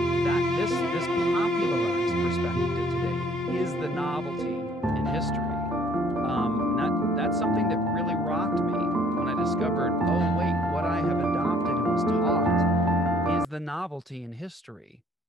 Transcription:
Already playing: F2 C3 F4
0.25 F3
0.70 C4
1.17 F3
1.62 C4
2.08 F2
2.55 C3
3.02 F3
3.48 C4
3.93 F3
4.39 C4
4.83 D2 A5
5.06 F5
5.28 A5
5.49 F5
5.71 D4 D6
5.94 F3 F5
6.16 D4 D6
6.37 A3 C6
6.59 D4 D6
6.81 F3 F5
7.02 A3 A4
7.23 D4 F5
7.43 A2 A5
7.64 F5
7.87 A5
8.09 F5
8.30 D4 D6
8.52 F3 F5
8.73 D4 D6
8.95 A3 C6
9.17 D4 D6
9.38 F3 F5
9.59 A3 A4
9.80 D4 F5
10.01 F2 A5
10.21 F5
10.42 A5
10.63 F5
10.82 D4 D6
11.03 F3 F5
11.23 D4 D6
11.45 A3 C6
11.65 D4 D6
11.85 F3 F5
12.07 A3 A4
12.27 D4 F5
12.46 F2 A5
12.66 F5
12.87 A5
13.06 F5
13.26 D4 D6

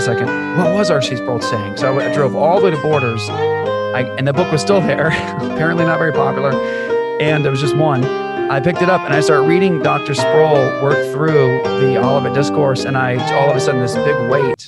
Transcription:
Already playing: G2 G4
0.25 D3 B4
0.62 B3 D#5
1.00 D4 D5
1.39 G2 C5
1.78 D3 D5
2.00 D#5
2.15 G3 D5
2.53 C4
2.57 A#4
2.74 C5
2.91 G#2 G#4
3.27 D#3 A#4
3.63 G#3 C5
3.99 C4
4.34 G2 F4
4.69 D3
5.05 F3
5.40 B3 G4
5.50 F4
5.56 G4
5.76 C3 C5
6.13 G3 A#4
6.50 A#3 C5
6.87 D#4 A#4
7.26 C#3 G#4
7.64 F4
7.95 G#4
8.01 G#3 G4
8.36 F4
8.73 F3 F4
9.09 D#4 G4
9.45 C4
9.81 D#4 G#4
10.17 C3 A#4
10.53 D#4 D5
10.90 G4 C5
11.27 D#4 A#4
11.63 G2 G4
12.01 B3 G4
12.38 D4
12.77 B3 G#4
13.16 D#3 A#4
13.49 D#5
13.54 G4 D5
13.93 A#3 C5
14.30 G4 A#4

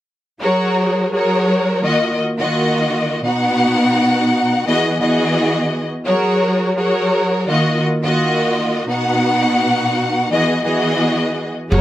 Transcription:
0.40 F#3 F#4 G#4 A#4 C#5
1.12 F#3 F#4 G#4 A#4 C#5
1.81 D#3 A#3 F4 F#4 D#5
2.38 D#3 A#3 F4 F#4 D#5
3.22 B2 B3 D#4 F#4 F#5
4.65 E3 B3 F#4 G#4 D#5
4.99 E3 B3 F#4 G#4 D#5
6.05 F#3 F#4 G#4 A#4 C#5
6.76 F#3 F#4 G#4 A#4 C#5
7.46 D#3 A#3 F4 F#4 D#5
8.02 D#3 A#3 F4 F#4 D#5
8.87 B2 B3 D#4 F#4 F#5
10.30 E3 B3 F#4 G#4 D#5
10.64 E3 B3 F#4 G#4 D#5
11.70 F#1 F#3 F#4 G#4 A#4 C#5

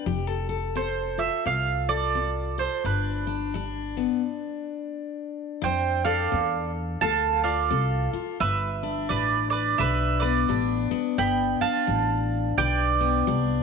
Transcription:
0.06 F1 F3 G4
0.27 A4
0.49 A4
0.75 C4 A4 C5
1.18 F4 E5
1.45 C2 C3 F5
1.89 A4 D5
2.15 C4
2.58 A4 C5
2.84 G1 G2 D4 B4
3.27 D4
3.54 G3 D4
3.97 B3
5.62 F2 F3 C5 G5
6.05 A4 D5 F5
6.32 E2 C4
7.01 D2 C3 A4 F5 A5
7.44 F4 D5 F5
7.70 C2 C4 A4
8.13 F4, muted upright bass stroke
8.40 G1 G2 B4 E5
8.83 D4
9.09 A1 G3 B4 D5
9.50 B4 D5
9.78 B1 D3 B4 E5
10.20 B3 B4 D5
10.49 A1 G3 D4
10.91 B3, muted upright bass stroke
11.18 G1 G2 G5 B5
11.61 D4 F5 A5, muted upright bass stroke
11.87 A1 G3
12.57 B1 D3 B4 D5 G5
13.01 B3
13.27 C2 G3 D4

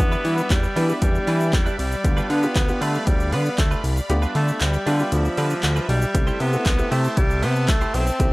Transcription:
Already playing: G3 B3 D5 E5 B5
0.00 E2 B3 D4 E4 F#4, muted clean electric guitar stroke
0.12 G3 D4 E4 B4, shaker
0.24 E3 G3 D4 E4 B4, open hi-hat, shaker
0.38 shaker
0.50 E2 G3, muted clean electric guitar stroke, kick, clap, closed hi-hat, shaker
0.63 muted clean electric guitar stroke, shaker
0.76 E3 G3 B3 D4 E4 G4 B4, open hi-hat, shaker
0.89 G3 B3 D4 E4 G4 B4, shaker
1.02 E2 G3, muted clean electric guitar stroke, kick, closed hi-hat, shaker
1.14 muted clean electric guitar stroke, shaker
1.27 E3 G3 D4 E4 B4, open hi-hat, shaker
1.40 muted clean electric guitar stroke, shaker
1.53 E2, muted clean electric guitar stroke, kick, clap, closed hi-hat, shaker
1.66 G3 D4 E4 B4, shaker
1.79 C2 G3, muted clean electric guitar stroke, open hi-hat, shaker
1.91 muted clean electric guitar stroke, shaker
2.04 D2 B3 D4 F4 G4 F5, muted clean electric guitar stroke, kick, closed hi-hat, shaker
2.17 G3 D4 F4 B4, shaker
2.30 D3 G3 B3 D4 F4 B4, open hi-hat, shaker
2.43 B3 D4 F4 G4, shaker
2.55 D2, muted clean electric guitar stroke, kick, clap, closed hi-hat, shaker
2.68 B3 D4 F4 G4, muted clean electric guitar stroke, shaker
2.81 D3 G3 A3 D4 F4 B4, open hi-hat, shaker
2.94 G3 D4 F4 B4, shaker
3.07 D2 G3, kick, closed hi-hat, shaker
3.20 muted clean electric guitar stroke, shaker
3.32 D3 G3 B3 D4 F4 B4, open hi-hat, shaker
3.45 muted clean electric guitar stroke, shaker
3.58 D2 A3, muted clean electric guitar stroke, kick, clap, closed hi-hat, shaker
3.71 G3 D4 F4 B4, shaker
3.84 C2, open hi-hat, shaker
3.97 muted clean electric guitar stroke, shaker
4.09 D2 B3 D4 F4 G4 E5, muted clean electric guitar stroke, closed hi-hat, shaker
4.22 G3 D4 F4 B4, shaker
4.35 D3 G3 A3 D4 F4 B4, open hi-hat, shaker
4.48 muted clean electric guitar stroke, shaker
4.61 D2 G3, muted clean electric guitar stroke, clap, closed hi-hat, shaker
4.73 muted clean electric guitar stroke, shaker
4.86 D3 G3 B3 D4 F4 G4 B4, open hi-hat, shaker
4.99 G3 B3 D4 F4 G4 B4, shaker
5.12 D2 F3, muted clean electric guitar stroke, closed hi-hat, shaker
5.25 muted clean electric guitar stroke, shaker
5.37 D3 G3 D4 F4 B4, open hi-hat, shaker
5.50 G3 D4 F4 B4, shaker
5.63 D2, clap, closed hi-hat, shaker
5.76 G3 D4 F4 B4, shaker
5.89 B1 G3, muted clean electric guitar stroke, open hi-hat, shaker
6.02 muted clean electric guitar stroke, shaker
6.14 C2 A3 C4 E4 G4 A4 A5 C6, muted clean electric guitar stroke, kick, closed hi-hat, shaker
6.27 A3 E4 G4 C5, shaker
6.40 C3 A3 B3 E4 G4 C5, open hi-hat, shaker
6.53 A3 C4 E4 F#4, shaker
6.66 C2, muted clean electric guitar stroke, kick, clap, closed hi-hat, shaker
6.78 A3 C4 E4 G4, muted clean electric guitar stroke, shaker
6.91 C3 A3 E4 G4 C5, open hi-hat, shaker
7.04 A3 E4 G4 C5, shaker
7.17 C2 G3, muted clean electric guitar stroke, kick, closed hi-hat, shaker
7.30 muted clean electric guitar stroke, shaker
7.42 C3 A3 B3 E4 G4 C5, open hi-hat, shaker
7.55 muted clean electric guitar stroke, shaker
7.68 C2 A3, muted clean electric guitar stroke, kick, clap, closed hi-hat, shaker
7.81 A3 E4 G4 C5, shaker
7.94 B1 A3 C4 E4 G4 C5, open hi-hat, shaker
8.07 muted clean electric guitar stroke, shaker
8.20 C2 A3 C4 E4 G4, muted clean electric guitar stroke, kick, closed hi-hat, shaker

